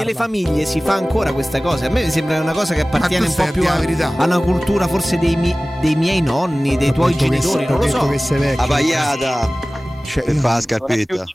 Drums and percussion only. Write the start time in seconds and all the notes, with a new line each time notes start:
0.46 kick, closed hi-hat, muted conga
0.87 closed hi-hat, muted conga
1.10 kick, high conga
1.28 cross-stick, closed hi-hat
1.71 closed hi-hat, high conga, low conga
1.93 kick
2.13 closed hi-hat, muted conga, high conga
2.54 closed hi-hat
2.76 kick, closed hi-hat, high conga
2.95 cross-stick, closed hi-hat, muted conga
3.19 high conga
3.37 open hi-hat, muted conga, low conga
3.79 kick, closed hi-hat
4.20 closed hi-hat, muted conga
4.43 kick, high conga
4.61 cross-stick, closed hi-hat, muted conga
5.04 closed hi-hat, high conga, low conga
5.27 kick
5.45 kick, closed hi-hat, muted conga, high conga
5.87 cross-stick, closed hi-hat
6.11 high conga
6.29 cross-stick, closed hi-hat, muted conga
6.52 high conga
6.71 kick, closed hi-hat, muted conga, low conga
7.13 closed hi-hat, muted conga
7.54 closed hi-hat
7.77 kick, high conga
7.95 cross-stick, closed hi-hat, muted conga
8.37 open hi-hat, high conga, low conga
8.60 kick
8.79 closed hi-hat, muted conga, high conga
9.01 closed hi-hat
9.21 cross-stick, closed hi-hat, muted conga
9.43 kick, closed hi-hat, high conga
9.62 cross-stick, closed hi-hat
9.85 high conga
10.04 closed hi-hat, low conga